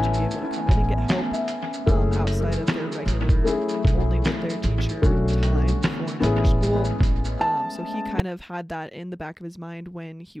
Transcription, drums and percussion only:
0.14 shaker soft
0.31 shaker medium
0.53 shaker soft
0.69 kick medium
0.69 closed hi-hat medium
0.69 shaker soft
1.09 finger snap medium
1.09 snare loud
1.09 shaker medium
1.34 shaker soft
1.48 closed hi-hat medium
1.48 shaker soft
1.73 shaker soft
1.87 kick loud
1.87 shaker medium
2.12 shaker soft
2.27 closed hi-hat medium
2.27 shaker soft
2.52 shaker soft
2.67 finger snap medium
2.67 snare loud
2.67 shaker medium
2.92 shaker soft
3.08 closed hi-hat medium
3.08 shaker medium
3.29 kick loud
3.29 shaker soft
3.47 shaker medium
3.69 shaker soft
3.85 kick medium
3.85 closed hi-hat medium
3.85 shaker soft
4.24 finger snap medium
4.24 snare loud
4.24 shaker medium
4.49 shaker soft
4.64 closed hi-hat medium
4.64 shaker soft
4.89 shaker soft
5.03 kick loud
5.03 shaker medium
5.28 shaker soft
5.43 closed hi-hat medium
5.43 shaker soft
5.68 shaker soft
5.83 finger snap medium
5.83 snare loud
5.83 shaker medium
6.07 shaker soft
6.23 closed hi-hat medium
6.23 shaker medium
6.45 kick medium
6.45 shaker soft
6.63 shaker medium
6.84 shaker soft
7.00 kick medium
7.00 closed hi-hat medium
7.00 shaker soft
7.25 shaker medium

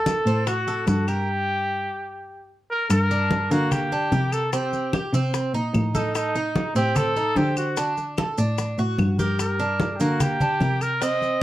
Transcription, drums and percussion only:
0.06 high bongo medium
0.06 high conga medium
0.06 maracas medium
0.27 high conga soft
0.27 maracas soft
0.47 high bongo medium
0.47 high conga soft
0.47 claves medium
0.47 maracas medium
0.67 high conga soft
0.67 maracas soft
0.87 high bongo medium
0.87 low bongo medium
0.87 high conga medium
0.87 maracas medium
1.08 high conga soft
1.08 claves medium
1.08 maracas soft
2.90 high bongo medium
2.90 high conga soft
2.90 claves medium
2.90 maracas medium
3.10 high bongo soft
3.10 high conga soft
3.10 maracas soft
3.31 high bongo medium
3.31 high conga medium
3.31 maracas soft
3.51 high bongo soft
3.51 high conga soft
3.51 maracas medium
3.72 high bongo medium
3.72 high conga soft
3.72 low conga medium
3.72 claves medium
3.72 maracas medium
3.92 high bongo soft
3.92 high conga soft
3.92 maracas soft
4.12 high bongo soft
4.12 low bongo medium
4.12 high conga medium
4.12 maracas soft
4.32 high conga soft
4.32 claves medium
4.32 maracas medium
4.53 high bongo medium
4.53 high conga soft
4.53 maracas medium
4.73 high bongo soft
4.73 high conga soft
4.73 maracas soft
4.93 high bongo medium
4.93 high conga medium
4.93 claves medium
4.93 maracas soft
5.14 high bongo soft
5.14 high conga soft
5.14 maracas medium
5.34 high bongo medium
5.34 high conga soft
5.34 maracas medium
5.54 high bongo soft
5.54 high conga soft
5.54 maracas soft
5.74 high bongo soft
5.74 low bongo medium
5.74 high conga medium
5.74 claves medium
5.74 maracas soft
5.95 high conga medium
5.95 maracas medium
6.15 high bongo medium
6.15 high conga soft
6.15 claves medium
6.15 maracas medium
6.35 high bongo soft
6.35 high conga soft
6.35 maracas soft
6.55 high bongo medium
6.55 high conga medium
6.55 maracas soft
6.76 high bongo soft
6.76 high conga soft
6.76 maracas medium
6.96 high bongo medium
6.96 high conga soft
6.96 low conga medium
6.96 claves medium
6.96 maracas medium
7.16 high bongo soft
7.16 high conga soft
7.16 maracas soft
7.36 high bongo soft
7.36 low bongo medium
7.36 high conga medium
7.36 maracas soft
7.57 high conga soft
7.57 claves medium
7.57 maracas medium
7.77 high bongo medium
7.77 high conga soft
7.77 maracas medium
7.97 high bongo soft
7.97 high conga soft
7.97 maracas soft
8.17 high bongo medium
8.17 high conga medium
8.17 claves medium
8.17 maracas soft
8.38 high bongo soft
8.38 high conga soft
8.38 maracas medium
8.58 high bongo medium
8.58 high conga soft
8.58 maracas medium
8.78 high bongo soft
8.78 high conga soft
8.78 maracas soft
8.99 high bongo soft
8.99 low bongo medium
8.99 high conga medium
8.99 claves medium
8.99 maracas soft
9.19 high conga medium
9.19 maracas medium
9.39 high bongo medium
9.39 high conga soft
9.39 claves medium
9.39 maracas medium
9.59 high bongo soft
9.59 high conga soft
9.59 maracas soft
9.80 high bongo medium
9.80 high conga loud
9.80 maracas soft
10.00 high bongo soft
10.00 high conga soft
10.00 maracas medium
10.20 high bongo medium
10.20 high conga soft
10.20 low conga medium
10.20 claves medium
10.20 maracas medium
10.40 high bongo soft
10.40 high conga soft
10.40 low conga medium
10.40 maracas soft
10.60 high bongo soft
10.60 low bongo medium
10.60 high conga medium
10.60 maracas soft
10.81 high conga soft
10.81 claves medium
10.81 maracas medium
11.01 high bongo medium
11.01 high conga soft
11.01 maracas medium
11.22 high bongo soft
11.22 high conga soft
11.22 maracas soft

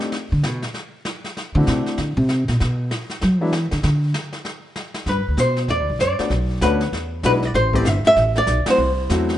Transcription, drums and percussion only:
0.00 snare soft
0.12 brush sweep soft
0.12 snare soft
0.43 snare medium
0.62 snare soft
0.74 brush sweep soft
0.74 snare soft
1.05 snare medium
1.24 snare soft
1.37 brush sweep medium
1.37 snare medium
1.67 snare medium
1.86 snare soft
1.98 brush sweep soft
1.98 snare medium
2.29 snare medium
2.48 snare medium
2.60 brush sweep medium
2.60 snare soft
2.91 snare medium
3.10 snare soft
3.21 brush sweep soft
3.21 snare soft
3.52 snare medium
3.71 snare soft
3.83 brush sweep medium
3.83 snare medium
4.14 snare medium
4.33 snare soft
4.45 brush sweep soft
4.45 snare soft
4.76 snare medium
4.94 snare medium
5.06 brush sweep medium
5.06 kick soft
5.06 snare soft
5.37 kick soft
5.37 snare medium
5.37 hi-hat pedal medium
5.57 snare soft
5.68 brush sweep soft
5.68 kick soft
5.68 snare soft
6.00 kick soft
6.00 snare medium
6.00 hi-hat pedal soft
6.19 snare soft
6.30 brush sweep medium
6.30 kick soft
6.30 snare soft
6.61 kick soft
6.61 snare medium
6.61 hi-hat pedal medium
6.81 snare soft
6.92 brush sweep soft
6.92 kick soft
6.92 snare soft
7.23 kick soft
7.23 snare medium
7.23 hi-hat pedal soft
7.42 snare soft
7.54 brush sweep medium
7.54 kick soft
7.54 snare soft
7.73 kick soft
7.85 kick soft
7.85 snare medium
7.85 hi-hat pedal medium
8.05 snare soft
8.16 brush sweep soft
8.16 kick soft
8.16 snare soft
8.35 snare soft
8.47 kick soft
8.47 snare medium
8.47 hi-hat pedal medium
8.66 snare medium
8.66 ride medium
8.78 brush sweep medium
9.09 kick soft
9.09 snare medium
9.09 hi-hat pedal medium
9.29 snare soft

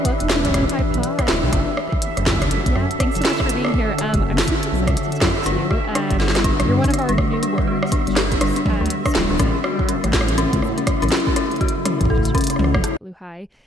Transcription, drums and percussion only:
0.05 kick loud
0.05 closed hi-hat medium
0.20 closed hi-hat soft
0.30 cross-stick medium
0.30 snare loud
0.45 kick loud
0.45 closed hi-hat medium
0.50 kick medium
0.54 kick medium
0.54 cross-stick medium
0.54 closed hi-hat medium
0.62 kick medium
0.69 closed hi-hat medium
0.79 kick loud
0.94 closed hi-hat soft
1.03 closed hi-hat medium
1.19 kick loud
1.19 cross-stick medium
1.19 closed hi-hat soft
1.28 snare loud
1.53 kick loud
1.53 cross-stick medium
1.53 closed hi-hat medium
1.77 cross-stick medium
1.92 kick loud
2.02 closed hi-hat medium
2.17 cross-stick medium
2.17 closed hi-hat soft
2.26 kick loud
2.26 snare loud
2.31 kick medium
2.35 kick medium
2.42 kick medium
2.42 cross-stick medium
2.42 closed hi-hat medium
2.48 kick soft
2.48 closed hi-hat medium
2.66 kick loud
2.66 closed hi-hat medium
2.76 cross-stick medium
2.91 closed hi-hat soft
3.00 kick loud
3.00 cross-stick medium
3.00 closed hi-hat medium
3.15 closed hi-hat soft
3.22 snare loud
3.22 closed hi-hat soft
3.25 closed hi-hat soft
3.30 closed hi-hat soft
3.33 closed hi-hat soft
3.40 kick loud
3.40 cross-stick soft
3.49 closed hi-hat medium
3.65 cross-stick medium
3.66 cross-stick medium
3.68 cross-stick soft
3.70 cross-stick soft
3.72 kick loud
3.72 cross-stick soft
3.99 cross-stick soft
3.99 closed hi-hat medium
4.14 kick loud
4.14 closed hi-hat soft
4.38 snare loud
4.38 closed hi-hat medium
4.48 kick loud
4.48 closed hi-hat medium
4.63 closed hi-hat medium
4.87 kick loud
4.87 cross-stick medium
4.87 closed hi-hat soft
4.97 closed hi-hat medium
5.12 closed hi-hat soft
5.21 kick loud
5.21 cross-stick soft
5.21 snare loud
5.27 cross-stick soft
5.30 cross-stick soft
5.37 cross-stick soft
5.43 cross-stick soft
5.43 closed hi-hat medium
5.71 kick loud
5.71 cross-stick soft
5.95 cross-stick medium
5.95 closed hi-hat medium
6.10 kick loud
6.10 closed hi-hat soft
6.20 snare medium
6.28 snare medium
6.35 cross-stick soft
6.35 snare medium
6.35 closed hi-hat soft
6.44 kick loud
6.44 closed hi-hat medium
6.60 cross-stick medium
6.60 closed hi-hat medium
6.84 kick loud
6.84 closed hi-hat soft
6.91 cross-stick soft
6.91 closed hi-hat soft
6.94 closed hi-hat medium
6.99 closed hi-hat soft
7.02 closed hi-hat soft
7.09 closed hi-hat soft
7.18 kick loud
7.18 cross-stick medium
7.43 closed hi-hat medium
7.58 kick loud
7.58 cross-stick medium
7.83 cross-stick medium
7.92 kick loud
7.92 closed hi-hat medium
8.07 closed hi-hat soft
8.16 cross-stick medium
8.16 snare loud
8.32 kick loud
8.32 closed hi-hat soft
8.41 cross-stick medium
8.41 closed hi-hat medium
8.56 closed hi-hat medium
8.66 kick loud
8.66 mid tom medium
8.70 mid tom medium
8.73 mid tom medium
8.77 mid tom soft
8.86 closed hi-hat soft
8.90 closed hi-hat medium
9.05 kick loud
9.05 cross-stick medium
9.05 closed hi-hat soft
9.15 snare loud
9.15 mid tom medium
9.39 kick loud
9.39 cross-stick medium
9.39 closed hi-hat medium
9.64 cross-stick medium
9.79 kick loud
9.89 closed hi-hat medium
10.04 cross-stick medium
10.04 closed hi-hat soft
10.13 kick loud
10.13 snare loud
10.21 cross-stick medium
10.29 closed hi-hat soft
10.38 closed hi-hat medium
10.53 kick loud
10.53 closed hi-hat medium
10.62 cross-stick medium
10.78 closed hi-hat soft
10.87 kick loud
10.87 cross-stick medium
10.87 closed hi-hat medium
11.02 closed hi-hat soft
11.09 snare loud
11.09 closed hi-hat soft
11.12 closed hi-hat soft
11.17 closed hi-hat soft
11.20 closed hi-hat soft
11.27 kick loud
11.36 cross-stick medium
11.36 closed hi-hat medium
11.51 closed hi-hat soft
11.56 closed hi-hat soft
11.61 kick loud
11.61 closed hi-hat soft
11.68 closed hi-hat soft
11.85 cross-stick medium
11.85 closed hi-hat medium
11.85 mid tom medium
12.01 kick medium
12.01 closed hi-hat soft
12.05 kick medium
12.10 kick medium
12.18 kick medium
12.25 closed hi-hat medium
12.35 kick loud
12.35 closed hi-hat soft
12.38 closed hi-hat soft
12.41 closed hi-hat medium
12.44 closed hi-hat medium
12.47 cross-stick soft
12.47 closed hi-hat medium
12.50 closed hi-hat medium
12.56 cross-stick soft
12.56 mid tom medium
12.64 cross-stick soft
12.74 kick loud
12.74 cross-stick medium
12.84 cross-stick medium
12.84 closed hi-hat medium

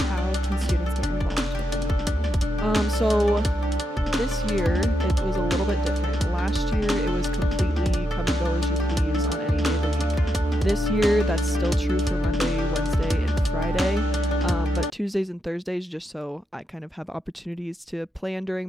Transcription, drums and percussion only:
0.34 closed hi-hat medium
0.44 closed hi-hat soft
0.61 snare soft
0.64 snare soft
0.66 kick loud
0.66 snare soft
0.66 closed hi-hat medium
0.71 snare soft
0.73 snare soft
0.76 snare soft
0.96 closed hi-hat soft
1.03 closed hi-hat medium
1.21 kick medium
1.30 snare soft
1.38 snare loud
1.38 closed hi-hat medium
1.72 closed hi-hat medium
1.82 closed hi-hat soft
1.90 kick loud
1.99 snare soft
2.07 kick loud
2.07 closed hi-hat medium
2.24 snare soft
2.34 kick loud
2.34 closed hi-hat soft
2.41 closed hi-hat medium
2.76 snare loud
2.76 closed hi-hat medium
3.10 closed hi-hat medium
3.20 closed hi-hat soft
3.37 snare soft
3.45 kick loud
3.45 closed hi-hat medium
3.72 closed hi-hat soft
3.80 closed hi-hat medium
3.97 kick medium
4.06 snare soft
4.14 snare loud
4.14 closed hi-hat medium
4.48 closed hi-hat medium
4.58 closed hi-hat soft
4.66 kick loud
4.75 snare soft
4.83 kick loud
4.83 closed hi-hat medium
5.00 snare soft
5.10 kick loud
5.10 closed hi-hat soft
5.17 closed hi-hat medium
5.52 snare loud
5.52 closed hi-hat medium
5.86 closed hi-hat medium
5.96 closed hi-hat soft
6.13 snare soft
6.21 kick loud
6.21 closed hi-hat medium
6.48 closed hi-hat soft
6.55 closed hi-hat medium
6.73 kick medium
6.82 snare soft
6.90 snare loud
6.90 closed hi-hat medium
7.24 closed hi-hat medium
7.34 closed hi-hat soft
7.42 kick loud
7.51 snare soft
7.59 kick loud
7.59 closed hi-hat medium
7.76 snare soft
7.86 kick loud
7.86 closed hi-hat soft
7.93 closed hi-hat medium
8.28 snare loud
8.28 closed hi-hat medium
8.63 closed hi-hat medium
8.76 closed hi-hat soft
8.89 snare soft
8.97 kick loud
8.97 closed hi-hat medium
9.14 snare soft
9.24 closed hi-hat soft
9.32 closed hi-hat medium
9.49 kick medium
9.58 snare soft
9.66 snare loud
9.66 closed hi-hat medium
9.93 closed hi-hat soft
10.01 closed hi-hat medium
10.10 closed hi-hat soft
10.17 kick loud
10.27 snare soft
10.35 kick loud
10.35 closed hi-hat medium
10.52 snare soft
10.61 kick loud
10.61 closed hi-hat soft
10.69 closed hi-hat medium
11.04 snare loud
11.04 closed hi-hat medium
11.38 closed hi-hat medium
11.48 closed hi-hat soft
11.65 snare soft
11.72 kick loud
11.72 closed hi-hat medium
11.99 closed hi-hat soft
12.07 closed hi-hat medium
12.24 kick medium
12.34 snare soft
12.41 snare loud
12.41 closed hi-hat medium
12.76 closed hi-hat medium
12.86 closed hi-hat soft
12.93 kick loud
13.03 snare soft
13.10 kick loud
13.10 closed hi-hat medium
13.28 snare soft
13.37 kick loud
13.37 closed hi-hat soft
13.45 closed hi-hat medium
13.80 snare loud
13.80 closed hi-hat medium
14.14 closed hi-hat medium
14.24 closed hi-hat soft
14.41 snare soft
14.49 kick loud
14.49 closed hi-hat medium
14.75 closed hi-hat soft
14.83 closed hi-hat medium

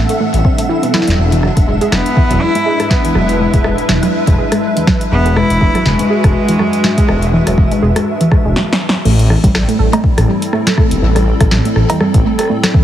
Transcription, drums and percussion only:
0.09 closed hi-hat medium
0.34 closed hi-hat medium
0.45 kick loud
0.58 closed hi-hat medium
0.83 closed hi-hat soft
0.94 snare loud
1.02 snare medium
1.08 snare medium
1.08 closed hi-hat medium
1.32 closed hi-hat soft
1.43 cross-stick soft
1.57 kick loud
1.57 closed hi-hat medium
1.81 closed hi-hat soft
1.92 cross-stick medium
1.92 snare loud
2.06 closed hi-hat medium
2.17 kick loud
2.31 closed hi-hat soft
2.55 closed hi-hat medium
2.80 cross-stick medium
2.80 closed hi-hat soft
2.91 kick loud
2.91 snare loud
3.05 closed hi-hat medium
3.15 cross-stick soft
3.29 closed hi-hat soft
3.54 kick loud
3.54 closed hi-hat medium
3.64 cross-stick medium
3.78 closed hi-hat soft
3.89 snare loud
4.03 cross-stick medium
4.03 closed hi-hat medium
4.27 kick loud
4.27 closed hi-hat soft
4.52 cross-stick medium
4.52 closed hi-hat medium
4.77 closed hi-hat soft
4.87 kick loud
4.87 cross-stick medium
4.87 snare loud
5.01 closed hi-hat medium
5.26 closed hi-hat soft
5.37 cross-stick medium
5.50 closed hi-hat medium
5.61 kick loud
5.75 cross-stick medium
5.75 closed hi-hat soft
5.86 snare loud
5.99 closed hi-hat medium
6.24 kick loud
6.24 cross-stick medium
6.24 closed hi-hat medium
6.49 closed hi-hat medium
6.59 cross-stick medium
6.73 closed hi-hat soft
6.84 snare loud
6.98 kick loud
6.98 closed hi-hat medium
7.09 cross-stick medium
7.22 closed hi-hat soft
7.47 cross-stick medium
7.47 closed hi-hat medium
7.58 kick loud
7.71 closed hi-hat soft
7.96 cross-stick medium
7.96 closed hi-hat medium
8.21 closed hi-hat medium
8.31 kick loud
8.31 cross-stick medium
8.56 snare medium
8.73 snare medium
8.89 snare medium
9.05 crash loud
9.19 closed hi-hat soft
9.30 cross-stick medium
9.44 kick loud
9.44 closed hi-hat medium
9.55 cross-stick medium
9.55 snare loud
9.69 closed hi-hat soft
9.93 cross-stick medium
9.93 closed hi-hat medium
9.93 cowbell medium
10.04 kick loud
10.18 cross-stick medium
10.18 closed hi-hat medium
10.42 closed hi-hat medium
10.53 cross-stick medium
10.67 snare loud
10.67 closed hi-hat medium
10.78 kick loud
10.78 cross-stick medium
10.91 closed hi-hat medium
11.16 cross-stick medium
11.16 closed hi-hat soft
11.41 kick loud
11.41 cross-stick medium
11.41 closed hi-hat medium
11.51 snare loud
11.65 closed hi-hat soft
11.76 cross-stick medium
11.90 closed hi-hat medium
11.90 cowbell medium
12.01 cross-stick medium
12.14 kick loud
12.14 closed hi-hat medium
12.39 cross-stick medium
12.39 closed hi-hat medium
12.41 cross-stick soft
12.43 cross-stick soft
12.45 cross-stick soft
12.48 cross-stick soft
12.63 cross-stick medium
12.63 snare loud
12.63 closed hi-hat medium
12.74 kick loud

